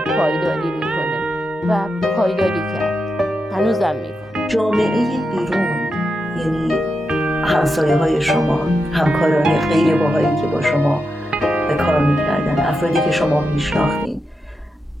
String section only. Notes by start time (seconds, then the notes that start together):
7.08 D#3 A#3 G4 A#4
9.45 G#3 F4 D#5
11.80 D#3 C5